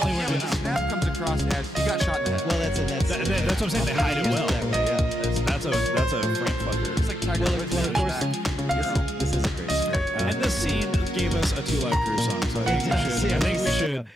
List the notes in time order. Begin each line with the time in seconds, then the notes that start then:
0.02 C#2 C#3 F3 G#3 F4 G#4 G#5, kick, closed hi-hat, crash
0.16 closed hi-hat
0.28 C#3, closed hi-hat
0.40 closed hi-hat
0.52 C#2, kick, snare, clap, closed hi-hat
0.65 C#3, closed hi-hat
0.76 C#2 F5, closed hi-hat
0.90 closed hi-hat
1.02 C#2, kick, closed hi-hat
1.15 closed hi-hat
1.27 C#2, closed hi-hat
1.39 C#2, closed hi-hat
1.51 C#2, kick, snare, clap, closed hi-hat
1.64 closed hi-hat
1.75 C#2 D#5, open hi-hat
1.89 closed hi-hat
2.00 F#1 F#3 A#3 F#4 A#4 C#5, kick, closed hi-hat
2.14 closed hi-hat
2.26 F#2, closed hi-hat
2.38 closed hi-hat
2.50 C#5, kick, snare, clap, closed hi-hat
2.64 F#1, closed hi-hat
2.76 F#1, closed hi-hat
2.88 closed hi-hat
3.00 F#1, kick, closed hi-hat
3.13 closed hi-hat
3.25 F#1, closed hi-hat
3.38 F#1, closed hi-hat
3.50 G#1, kick, snare, clap, closed hi-hat
3.63 closed hi-hat
3.75 A#1, open hi-hat
3.87 closed hi-hat
3.98 A#1 F3 F4 F5, kick, closed hi-hat
4.12 closed hi-hat
4.24 A#2, closed hi-hat
4.37 closed hi-hat
4.49 A#1, kick, snare, clap, closed hi-hat
4.62 A#2, closed hi-hat
4.73 A#1 D#5, closed hi-hat
4.87 closed hi-hat
4.99 A#1, kick, closed hi-hat
5.11 closed hi-hat
5.24 A#1, closed hi-hat
5.36 A#1, closed hi-hat
5.48 A#1, kick, snare, clap, closed hi-hat
5.61 closed hi-hat
5.72 A#1 C#5, open hi-hat
5.86 closed hi-hat
5.97 A1 C3 A3 F4 A4 C5, kick, closed hi-hat
6.11 closed hi-hat
6.23 A2, closed hi-hat
6.35 closed hi-hat
6.46 C5, kick, snare, clap, closed hi-hat
6.60 A1, closed hi-hat
6.72 A1, closed hi-hat
6.85 closed hi-hat
6.97 A1, kick, closed hi-hat
7.10 closed hi-hat
7.22 A1, closed hi-hat
7.34 A1, closed hi-hat
7.47 A#1, kick, snare, clap, closed hi-hat
7.59 closed hi-hat
7.72 C2, open hi-hat
7.84 closed hi-hat
7.95 C#2 C#3 G#3 G#4 G#5, kick, closed hi-hat
8.09 closed hi-hat
8.21 C#3, closed hi-hat
8.34 closed hi-hat
8.46 C#2, kick, snare, clap, closed hi-hat
8.58 C#3, closed hi-hat
8.69 C#2 F5, closed hi-hat
8.83 closed hi-hat
8.95 C#2, kick, closed hi-hat
9.08 closed hi-hat
9.20 C#2, closed hi-hat
9.33 C#2, closed hi-hat
9.45 C#2, kick, snare, clap, closed hi-hat
9.57 closed hi-hat
9.68 C#2 D#5, open hi-hat
9.82 closed hi-hat
9.93 F#1 F#3 A#3 F#4 A#4 C#5, kick, closed hi-hat
10.07 closed hi-hat
10.19 F#2, closed hi-hat
10.32 closed hi-hat
10.42 C#5, kick, snare, clap, closed hi-hat
10.57 F#1, closed hi-hat
10.69 F#1, closed hi-hat
10.82 closed hi-hat
10.94 F#1, kick, closed hi-hat
11.07 closed hi-hat
11.19 F#1, closed hi-hat
11.31 F#1, closed hi-hat
11.43 G#1, kick, snare, clap, closed hi-hat
11.56 closed hi-hat
11.68 A#1, open hi-hat
11.81 closed hi-hat
11.92 A#1 F3 F4 A#5, kick, closed hi-hat
12.06 closed hi-hat
12.18 A#2, closed hi-hat
12.30 closed hi-hat
12.43 A#1, kick, snare, clap, closed hi-hat
12.55 A#2, closed hi-hat
12.66 A#1 F#5, closed hi-hat
12.80 closed hi-hat
12.91 A#1 F5, kick, closed hi-hat
13.05 closed hi-hat
13.17 A#1, closed hi-hat
13.30 A#1, closed hi-hat
13.41 A#1 D#5, kick, snare, clap, closed hi-hat
13.54 closed hi-hat
13.65 A#1 C#5, open hi-hat
13.79 closed hi-hat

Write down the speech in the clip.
suddenly we're yeah, in but the Vietnam. snap comes across as he got shot in the head. Well, that's and that's That- that- that's what I'm saying. They often hide it use well that way. Yeah. That's that's a that's a frame fucker. it's like Tiger Well, Woods well, of course, back this is, mural. this is a great skirt. Um, and this the- scene gave us a Two Live Crew song, so I think we does, should. yeah, I think we should yeah.